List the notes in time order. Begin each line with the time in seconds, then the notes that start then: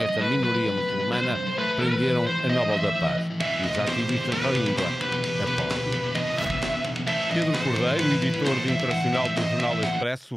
Already playing: D#5
0.09 B1 F#2
0.20 B1 F#2 B4
0.43 B1 F#2 B4
0.54 B1 F#2
0.66 B1 F#2
0.77 B1 F#2
0.88 B1 F#2
1.00 B1 F#2
1.12 B1 F#2 C5
1.23 B1 F#2
1.35 B1 F#2
1.47 B1 F#2
1.58 A2 E3 A3 B4
1.80 A2 E3 B4
1.92 A2 E3
2.03 A2 E3
2.26 A2 E3 C5
2.37 A2 E3
2.49 A2 E3 C5 D#5
2.61 A2 E3
2.71 A2 E3 C5 E5
2.84 A2 E3
2.95 A2 E3
3.03 D#5
3.07 A2 E3
3.18 A2 E3
3.30 A2 E3
3.40 E1 E2 B2 E3 B4 E5, kick, crash
3.63 E1 E2 B2 B4 D#5, crash
3.75 E2 B2, kick
3.86 E1 E2 B2 G4 C5, snare, crash
4.09 E1 E2 B2, kick, crash
4.21 E2 B2
4.32 E1 E2 B2 G4 B4, kick, crash
4.44 E2 B2
4.55 E1 E2 B2, kick, crash
4.66 E2 B2, kick
4.77 E1 E2 B2 G4 C5, snare, crash
4.90 E2 B2
5.01 B1 E2 B2 G4 B4, kick, crash
5.12 E2 B2, kick
5.24 E1 E2 B2, kick, crash
5.46 E1 E2 B2 G4 B4, crash
5.58 E2 B2, kick
5.69 E1 E2 B2, snare, crash
5.92 E1 E2 B2, kick, crash
6.04 E2 B2
6.15 E1 E2 B2 B4 D#5, kick, crash
6.27 E2 B2
6.38 E1 E2 B2 B4 E5, kick, crash
6.50 E2 B2, kick
6.61 E1 E2 B2, snare, crash
6.73 E2 B2
6.84 B1 E2 B2, kick, crash
6.96 E2 B2, kick
7.06 A1 A2 E3 A3 C5 E5, kick, crash
7.30 A1 A2 E3 B4 D#5, crash
7.42 A2 E3, kick
7.52 A1 A2 E3 A4 C5, snare, crash
7.75 A1 A2 E3, kick, crash
7.87 A2 E3
7.99 A1 A2 E3 E4 B4, kick, crash
8.10 A2 E3
8.21 A1 A2 E3, kick, crash
8.33 A2 E3, kick
8.44 A1 A2 E3 A4 C5, snare, crash
8.56 A2 E3
8.67 E2 A2 E3 C5 E5, kick, crash
8.79 A2 E3, kick
8.90 A1 A2 E3 C5 F#5, kick, crash
9.13 A1 A2 E3 C5 E5, crash
9.25 A2 E3, kick
9.36 A1 A2 E3 C5 D#5, snare, crash
9.60 A1 A2 E3 C5 E5, kick, crash
9.71 A2 E3
9.82 A1 A2 E3 C5 F#5, kick, snare
9.94 A2 E3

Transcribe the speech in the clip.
esta minoria muçulmana prenderam a Nobel da Paz e os ativistas Rohingya aplaudiram. Pedro Cordeiro, editor de internacional do Jornal Expresso,